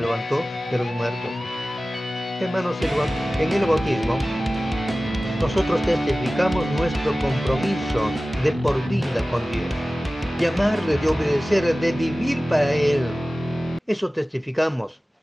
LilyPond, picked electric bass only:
\new Staff \with { instrumentName = "Picked electric bass" } { \clef bass \time 4/4 \key e \minor \tempo 4 = 174 r1 | r1 | c,8 c,8 c,8 c,8 c,4 a,8 c,8 | c,8 c,8 c,8 a,8 c,8 c,8 c,8 c,8 |
d,8 d,8 d,8 d,8 d,4 c8 d,8 | d,8 d,8 d,8 c8 d,8 d,8 d,8 d,8 | e,,8 e,,8 g,,8 e,,8 f,,8 e,,4 f,,8 | e,,4 d,8 e,,8 f,,8 g,,4 f,,8 |
e,,1~ | e,,1 | }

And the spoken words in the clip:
levantó de los muertos. Hermanos, en el bautismo, nosotros testificamos nuestro compromiso de por vida con Dios de amarle, de obedecer, de vivir para Él. Eso testificamos